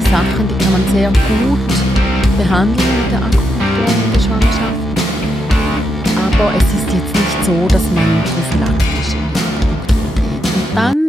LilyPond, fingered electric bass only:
\new Staff \with { instrumentName = "Fingered electric bass" } { \clef bass \time 4/4 \key d \mixolydian \tempo 4 = 110 c,8 c,8 c,8 c,8 c,8 c,8 c,8 c,8 | c,8 c,8 c,8 c,8 c,8 g,8 a,8 c,8 | d,8 d,8 d,8 d,8 d,8 d,8 d,8 d,8 | d,8 d,8 d,8 d,8 d,8 a,8 c8 d,8 |
d,8 d,8 d,4 d,8 d,8 d,8 g,8 | }